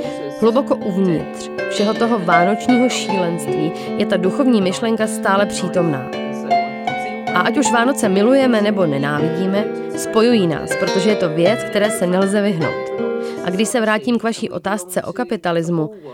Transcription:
0.00 0.72 D2 medium
0.00 4.60 D3 medium
0.04 0.81 C4 medium
0.42 1.57 A3 medium
0.81 1.96 C4 medium
1.19 1.87 D2 medium
1.19 3.47 F#4 medium
1.58 1.77 G3 medium
1.58 1.95 C5 medium
1.77 2.71 A3 soft
1.95 2.34 C4 medium
1.95 2.34 D5 medium
2.32 3.01 D2 medium
2.32 3.09 C4 medium
2.32 2.68 F5 loud
2.69 2.90 G3 medium
2.69 3.09 F#5 medium
2.90 3.85 A3 soft
3.09 4.24 C4 medium
3.09 3.19 A5 medium
3.47 4.15 D2 medium
3.47 4.56 F#4 medium
3.87 4.57 A3 medium
4.25 4.61 C4 medium
4.61 5.29 D2 medium
4.61 5.38 C4 medium
5.00 6.12 A3 medium
5.38 6.51 C4 medium
5.75 6.43 D2 medium
5.75 8.03 F#4 medium
6.13 7.27 A3 medium
6.13 6.52 D5 medium
6.51 6.90 C4 medium
6.51 6.87 F5 medium
6.87 7.57 D2 medium
6.87 7.65 C4 medium
6.87 7.26 F#5 medium
7.27 8.41 A3 medium
7.27 7.62 F#5 medium
7.65 8.79 C4 medium
7.65 7.75 A5 medium
8.03 8.71 D2 medium
8.03 9.12 F#4 medium
8.42 9.12 A3 medium
8.81 9.13 C4 medium
9.17 9.85 C3 medium
9.17 13.71 E3 medium
9.17 9.55 A#3 medium
9.17 9.93 E4 medium
9.17 10.31 G4 medium
9.56 10.69 A#3 medium
9.94 11.07 E4 medium
10.31 10.99 C3 medium
10.31 12.59 G4 medium
10.69 10.87 G3 medium
10.69 11.09 C5 medium
10.87 11.82 A#3 medium
11.09 11.45 E4 medium
11.09 11.45 D5 medium
11.45 12.13 C3 medium
11.45 12.20 E4 medium
11.45 11.83 E5 loud
11.84 12.97 A#3 medium
11.84 11.94 E5 medium
12.21 13.36 E4 medium
12.21 12.60 D5 medium
12.60 13.28 C3 medium
12.60 13.71 G4 medium
12.60 13.30 C5 medium
12.98 13.70 A#3 medium
13.30 13.71 A#4 medium
13.37 13.71 E4 medium

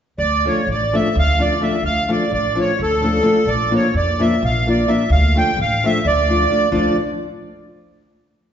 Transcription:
0.18 0.47 D2 medium
0.18 0.45 D5 medium
0.45 0.60 F3 medium
0.45 0.60 A3 soft
0.45 0.60 D4 soft
0.45 0.61 F4 medium
0.45 0.69 C#5 medium
0.67 0.96 A1 medium
0.71 0.95 D5 medium
0.93 1.08 F3 medium
0.93 1.08 A3 medium
0.93 1.08 D4 soft
0.93 1.08 F4 medium
0.93 1.16 E5 medium
1.15 1.55 D2 medium
1.15 1.42 F5 loud
1.38 1.53 F3 soft
1.38 1.53 A3 soft
1.38 1.54 D4 medium
1.38 1.54 F4 medium
1.38 1.62 D5 medium
1.61 1.75 F3 medium
1.61 1.75 A3 soft
1.61 1.76 D4 soft
1.61 1.76 F4 medium
1.61 1.84 E5 medium
1.82 2.11 D2 medium
1.82 2.10 F5 loud
2.08 2.23 F3 medium
2.08 2.23 A3 medium
2.08 2.23 D4 medium
2.08 2.24 F4 medium
2.08 2.32 D5 medium
2.31 2.60 A1 medium
2.31 2.59 D5 medium
2.55 2.71 F3 medium
2.55 2.71 A3 soft
2.55 2.71 D4 medium
2.55 2.71 F4 medium
2.61 2.81 C#5 medium
2.79 3.19 D2 medium
2.79 3.50 A4 medium
3.02 3.17 F3 soft
3.02 3.17 A3 medium
3.02 3.18 D4 medium
3.02 3.18 F4 medium
3.22 3.38 F3 medium
3.22 3.38 A3 medium
3.22 3.38 D4 medium
3.22 3.38 F4 medium
3.45 3.74 A#1 medium
3.45 3.73 D5 medium
3.71 3.86 F3 medium
3.71 3.86 A#3 medium
3.71 3.86 D4 medium
3.71 3.87 F4 medium
3.76 3.94 C#5 medium
3.94 4.23 F2 medium
3.94 4.22 D5 medium
4.19 4.34 F3 medium
4.19 4.35 A#3 medium
4.19 4.35 D4 medium
4.19 4.35 F4 medium
4.19 4.43 E5 medium
4.42 4.83 A#1 medium
4.42 4.68 F5 loud
4.66 4.80 F3 soft
4.66 4.81 A#3 soft
4.66 4.81 D4 soft
4.66 4.81 F4 medium
4.66 4.90 D5 medium
4.88 5.02 F3 soft
4.88 5.02 A#3 soft
4.88 5.03 D4 soft
4.88 5.03 F4 medium
4.88 5.10 E5 medium
5.10 5.38 D2 medium
5.10 5.37 F5 loud
5.35 5.50 F3 medium
5.35 5.50 A3 medium
5.35 5.50 D4 soft
5.35 5.51 F4 medium
5.35 5.59 G5 medium
5.57 5.86 A1 medium
5.61 5.86 F5 medium
5.84 5.98 F3 medium
5.84 5.99 A3 medium
5.84 5.99 D4 medium
5.84 5.99 F4 medium
5.84 6.07 E5 loud
6.05 6.45 D2 medium
6.05 6.69 D5 medium
6.28 6.43 F3 soft
6.28 6.44 A3 soft
6.28 6.44 D4 medium
6.28 6.44 F4 medium
6.50 6.64 F3 soft
6.50 6.65 A3 soft
6.50 6.65 D4 soft
6.50 6.65 F4 medium
6.71 6.96 D2 medium
6.71 6.96 F3 medium
6.71 6.96 A3 medium
6.71 6.96 D4 medium
6.71 6.96 F4 medium
6.71 6.97 D5 medium

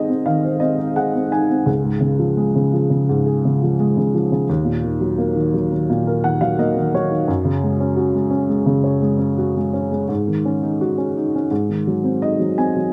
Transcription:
0.00 1.63 G#2 medium
0.00 0.25 D#3 soft
0.00 0.09 C4 medium
0.00 0.78 D#4 soft
0.00 0.93 G#4 medium
0.00 0.25 D#5 medium
0.09 0.59 C4 soft
0.26 1.64 D#3 medium
0.26 0.59 F5 medium
0.44 1.64 C5 soft
0.60 1.13 C4 soft
0.60 0.94 D#5 medium
0.78 1.30 D#4 medium
0.96 1.65 G#4 medium
0.96 1.30 F#5 medium
1.15 1.48 C4 soft
1.31 1.66 D#4 medium
1.31 1.65 G#5 medium
1.49 1.67 C4 soft
1.66 4.44 C#2 medium
1.84 3.08 G#2 soft
2.00 2.54 C#3 soft
2.19 2.72 F3 medium
2.37 3.74 G#3 medium
2.55 2.89 C#3 medium
2.73 3.61 F3 medium
2.90 3.44 C#3 soft
3.09 4.45 G#2 medium
3.26 4.45 G#4 soft
3.45 3.95 C#3 medium
3.63 4.13 F3 medium
3.80 4.47 G#3 medium
3.97 4.31 C#3 soft
4.15 4.48 F3 medium
4.32 4.49 C#3 soft
4.49 7.25 D#2 medium
4.65 5.88 A#2 soft
4.84 5.34 D#3 medium
5.01 5.52 F#3 medium
5.18 6.54 A#3 medium
5.36 5.71 D#3 soft
5.54 6.39 F#3 medium
5.72 6.23 D#3 medium
5.90 7.25 A#2 medium
6.07 7.25 A#4 medium
6.24 6.75 D#3 medium
6.24 6.40 F#5 medium
6.41 6.93 F#3 medium
6.41 6.57 F5 medium
6.59 7.26 A#3 medium
6.59 6.91 D#5 medium
6.77 7.10 D#3 medium
6.94 7.28 F#3 medium
6.94 7.27 C#5 medium
7.11 7.28 D#3 soft
7.28 10.05 F#2 medium
7.45 8.65 C#3 medium
7.63 8.13 G#3 soft
7.80 8.29 C#4 medium
7.97 9.34 F#4 medium
8.15 8.48 G#3 medium
8.30 9.17 C#4 medium
8.49 9.00 G#3 medium
8.66 10.04 C#3 medium
8.84 10.05 C#5 soft
9.02 9.55 G#3 medium
9.18 9.72 C#4 medium
9.38 10.07 F#4 medium
9.56 9.90 G#3 soft
9.73 10.08 C#4 medium
9.92 10.09 G#3 soft
10.08 11.46 G#2 medium
10.27 11.47 D#3 medium
10.45 10.96 C#4 soft
10.63 11.15 D#4 soft
10.81 11.49 F#4 medium
10.98 11.34 C#4 soft
11.17 11.50 D#4 soft
11.35 11.51 C#4 soft
11.51 12.89 G#2 medium
11.69 12.90 D#3 soft
11.87 12.38 F#3 medium
12.03 12.56 C4 soft
12.22 12.91 D#4 medium
12.22 12.55 D#5 medium
12.39 12.75 F#3 soft
12.58 12.92 C4 soft
12.58 12.91 G#5 medium
12.76 12.92 F#3 soft

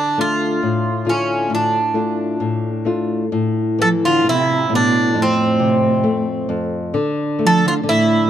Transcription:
0.00 0.60 D3 medium
0.00 0.20 D4 medium
0.18 0.88 A3 soft
0.18 0.89 D4 soft
0.18 0.89 F4 medium
0.18 1.10 F4 medium
0.63 1.48 A2 medium
1.05 1.77 D3 soft
1.05 1.77 A3 soft
1.05 1.78 F4 soft
1.09 1.53 C#4 medium
1.50 2.38 A2 medium
1.55 2.86 D4 medium
1.94 2.68 A3 soft
1.94 2.69 D4 soft
1.94 2.69 F4 soft
2.40 3.30 A2 medium
2.85 3.23 A3 soft
2.85 3.23 D4 soft
2.85 3.24 F4 soft
3.32 4.68 A2 medium
3.79 4.24 E3 soft
3.79 3.92 F3 medium
3.79 3.88 A4 medium
4.05 4.25 D3 medium
4.05 4.28 F4 medium
4.24 4.69 C3 medium
4.24 4.69 C4 soft
4.29 4.74 E4 medium
4.69 5.14 A2 medium
4.69 5.14 B2 medium
4.75 5.20 D4 medium
5.14 6.48 F2 medium
5.14 6.47 A2 medium
5.22 6.49 C4 medium
5.60 6.04 C3 medium
6.04 6.48 A3 medium
6.49 6.93 F2 medium
6.94 7.82 D3 medium
7.39 7.82 A3 medium
7.43 7.63 F3 medium
7.43 7.66 A4 loud
7.65 7.74 D3 medium
7.65 7.73 F4 loud
7.83 8.27 D3 medium
7.88 8.28 A2 medium
7.88 8.29 E4 medium

